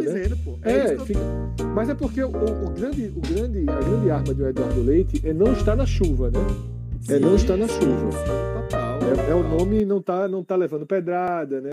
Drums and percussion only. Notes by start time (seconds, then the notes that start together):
0.24 kick, open hi-hat
0.69 closed hi-hat
0.99 open hi-hat
1.14 kick, open hi-hat
1.58 closed hi-hat
2.03 kick, open hi-hat
2.47 closed hi-hat
2.78 open hi-hat
2.92 kick, open hi-hat
3.23 snare
3.37 closed hi-hat
3.81 kick, open hi-hat
4.26 closed hi-hat
4.56 open hi-hat
4.71 kick, open hi-hat
5.15 closed hi-hat
5.46 open hi-hat
5.59 kick, open hi-hat
6.04 closed hi-hat
6.34 open hi-hat
6.49 kick, open hi-hat
7.08 high tom
7.23 high tom
7.37 kick, crash
7.81 closed hi-hat
8.11 open hi-hat
8.26 kick, open hi-hat
8.70 closed hi-hat
9.01 open hi-hat
9.15 kick, open hi-hat
9.59 closed hi-hat